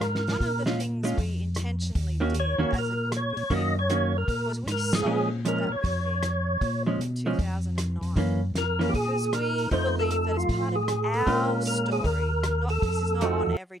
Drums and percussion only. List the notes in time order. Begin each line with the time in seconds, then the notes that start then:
0.01 cross-stick, closed hi-hat
0.15 snare
0.27 snare, open hi-hat
0.40 kick, open hi-hat
0.66 snare
0.80 closed hi-hat
1.05 open hi-hat
1.18 kick, open hi-hat
1.56 cross-stick, closed hi-hat
1.82 open hi-hat
1.95 kick, open hi-hat
2.34 closed hi-hat
2.73 kick, open hi-hat
3.12 cross-stick, closed hi-hat
3.37 open hi-hat
3.50 kick, open hi-hat
3.90 closed hi-hat
4.28 kick, open hi-hat
4.68 cross-stick, closed hi-hat
4.93 snare, ride
5.45 closed hi-hat
5.84 kick, open hi-hat
6.23 cross-stick, closed hi-hat
6.61 kick, open hi-hat
7.01 closed hi-hat
7.39 kick, open hi-hat
7.78 cross-stick, closed hi-hat
8.03 open hi-hat
8.16 kick, open hi-hat
8.55 snare, closed hi-hat
8.81 open hi-hat
8.94 kick, open hi-hat
9.33 cross-stick, closed hi-hat
9.58 open hi-hat
9.71 kick, open hi-hat
10.11 closed hi-hat
10.49 kick, open hi-hat
10.88 cross-stick, closed hi-hat
11.14 open hi-hat
11.27 kick, open hi-hat
11.66 closed hi-hat
11.91 open hi-hat
12.04 kick, open hi-hat
12.43 cross-stick, closed hi-hat
12.69 open hi-hat
12.82 kick, open hi-hat
13.21 closed hi-hat